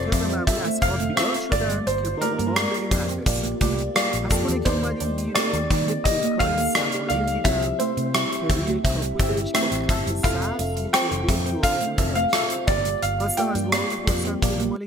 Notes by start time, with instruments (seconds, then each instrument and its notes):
Already playing: fm electric piano C4 F4 A4 C5 E5, grand piano D5
0.12 fingered electric bass F2, fm electric piano C4 F4 A4 E5, kick, closed hi-hat
0.29 clean electric guitar C4, closed hi-hat
0.47 fm electric piano C4 F4 A4 E5, grand piano E5, kick, closed hi-hat
0.65 clean electric guitar A3, closed hi-hat
0.81 fingered electric bass F1, fm electric piano C4 F4 A4 E5, grand piano F5, kick, closed hi-hat
0.99 clean electric guitar A3, closed hi-hat
1.16 fm electric piano C4 F4 A4 E5, clean electric guitar C4, cross-stick, closed hi-hat
1.34 closed hi-hat
1.51 fingered electric bass G1, fm electric piano G2 A#3 F4 G4 D5, grand piano D5, muted clean electric guitar stroke, kick, closed hi-hat
1.69 clean electric guitar G3, closed hi-hat
1.87 fingered electric bass G1, grand piano C5, closed hi-hat
2.04 muted clean electric guitar stroke, closed hi-hat
2.21 clean electric guitar A3, fm electric piano A#3 F4 G4 D5, grand piano A#4, closed hi-hat
2.39 fingered electric bass G2, clean electric guitar A#3, closed hi-hat
2.56 fm electric piano A#3 F4 G4 D5, clean electric guitar C4, cross-stick, closed hi-hat
2.74 muted clean electric guitar stroke, closed hi-hat
2.91 fingered electric bass F2, fm electric piano A#3 F4 G4 D5, kick, closed hi-hat
3.09 clean electric guitar C4, closed hi-hat
3.26 fingered electric bass A#1, fm electric piano A#3 F4 G4 D5, muted clean electric guitar stroke, kick, closed hi-hat
3.43 clean electric guitar A#3, closed hi-hat
3.61 fingered electric bass C2, clean electric guitar A3, fm electric piano A#3 F4 G4 D5, kick, closed hi-hat
3.79 closed hi-hat
3.95 clean electric guitar G3, fm electric piano A#3 F4 G4 D5, cross-stick, closed hi-hat
4.13 fingered electric bass A#1, muted clean electric guitar stroke, closed hi-hat
4.31 fingered electric bass F2, fm electric piano A#3 F4 G4 A4, kick, closed hi-hat
4.48 fingered electric bass E2, clean electric guitar F3, closed hi-hat
4.65 fingered electric bass D#2, fm electric piano D#3 A#3 D#4 G4 D5, clean electric guitar D#4, grand piano C5, kick, closed hi-hat
4.83 closed hi-hat
5.00 fingered electric bass D#2, fm electric piano A#3 D#4 G4 D5, clean electric guitar D4, closed hi-hat
5.18 muted clean electric guitar stroke, closed hi-hat
5.35 fm electric piano A#3 D#4 G4 D5, clean electric guitar C4, grand piano D5, cross-stick, closed hi-hat
5.53 fingered electric bass D#2, muted clean electric guitar stroke, closed hi-hat
5.70 fingered electric bass D#3, fm electric piano A#3 D#4 G4 D5, kick, closed hi-hat
5.88 clean electric guitar C4, closed hi-hat
6.04 fm electric piano A#3 D#4 G4 D5, grand piano D#5, kick, closed hi-hat
6.23 clean electric guitar A#3, closed hi-hat
6.39 fingered electric bass D#2, fm electric piano A#3 D#4 G4 A4, grand piano F5, muted clean electric guitar stroke, kick, closed hi-hat
6.58 clean electric guitar A#3, closed hi-hat
6.75 fm electric piano A#3 D#4 G4 D5, clean electric guitar C4, cross-stick, closed hi-hat
6.92 closed hi-hat
7.09 fingered electric bass C#2, fm electric piano A#3 D#4 G4 D5, grand piano F5, muted clean electric guitar stroke, closed hi-hat
7.28 clean electric guitar G3, closed hi-hat
7.44 fingered electric bass C2, fm electric piano C3 C4 E4 G4 E5, grand piano E5, kick, closed hi-hat
7.63 muted clean electric guitar stroke, closed hi-hat
7.79 clean electric guitar A3, fm electric piano C4 E4 G4 E5, grand piano C5, closed hi-hat
7.97 fingered electric bass C3, clean electric guitar A3, closed hi-hat
8.14 clean electric guitar G3, fm electric piano C4 E4 G4 E5, cross-stick, closed hi-hat
8.32 muted clean electric guitar stroke, closed hi-hat
8.49 fingered electric bass D2, fm electric piano C4 E4 G4 E5, kick, closed hi-hat
8.67 clean electric guitar A3, closed hi-hat
8.84 fingered electric bass C2, fm electric piano C4 E4 G4 E5, muted clean electric guitar stroke, kick, closed hi-hat
9.02 clean electric guitar G3, closed hi-hat
9.19 fingered electric bass G1, fm electric piano C4 E4 G4 E5, clean electric guitar C4, kick, closed hi-hat
9.37 closed hi-hat
9.54 clean electric guitar A3, fm electric piano C4 E4 G4 E5 G5, cross-stick, closed hi-hat
9.71 fingered electric bass A1, muted clean electric guitar stroke, closed hi-hat
9.89 fingered electric bass G1, fm electric piano C4 E4 G4 E5 A5, kick, closed hi-hat
10.06 fingered electric bass F#1, clean electric guitar G3, closed hi-hat
10.23 fingered electric bass F1, fm electric piano C4 F4 A4 E5, clean electric guitar E4, grand piano F5, kick, closed hi-hat
10.42 closed hi-hat
10.59 fingered electric bass F1, fm electric piano C4 F4 A4 E5, clean electric guitar D4, closed hi-hat
10.76 muted clean electric guitar stroke, closed hi-hat
10.93 clean electric guitar C4, fm electric piano C4 F4 A4 C5, grand piano G5, cross-stick, closed hi-hat
11.11 fingered electric bass F1, muted clean electric guitar stroke, closed hi-hat
11.28 fingered electric bass F2, fm electric piano C4 F4 A4 E5, kick, closed hi-hat
11.46 clean electric guitar C4, closed hi-hat
11.63 fm electric piano C4 F4 A4 F5, grand piano F5, kick, closed hi-hat
11.81 clean electric guitar A3, closed hi-hat
11.98 fingered electric bass F1, fm electric piano C4 F4 A4 E5, muted clean electric guitar stroke, kick, closed hi-hat
12.15 clean electric guitar A3, grand piano F5, closed hi-hat
12.33 fm electric piano C4 F4 A4 E5, clean electric guitar C4, cross-stick, closed hi-hat
12.50 closed hi-hat
12.67 fingered electric bass G1, fm electric piano G2 A#3 F4 G4 D5, grand piano D5, muted clean electric guitar stroke, kick, closed hi-hat
12.85 clean electric guitar G3, closed hi-hat
13.02 fingered electric bass G1, grand piano F5, closed hi-hat
13.20 muted clean electric guitar stroke, closed hi-hat
13.37 clean electric guitar A3, fm electric piano A#3 F4 G4 D5, grand piano G5, closed hi-hat
13.55 fingered electric bass G2, clean electric guitar A#3, closed hi-hat
13.72 fm electric piano A#3 F4 G4 D5, clean electric guitar C4, cross-stick, closed hi-hat
13.90 muted clean electric guitar stroke, closed hi-hat
14.07 fingered electric bass F2, fm electric piano A#3 F4 G4 D5, kick, closed hi-hat
14.25 clean electric guitar C4, closed hi-hat
14.42 fingered electric bass A#1, fm electric piano A#3 F4 G4 D5, muted clean electric guitar stroke, kick, closed hi-hat
14.60 clean electric guitar A#3, closed hi-hat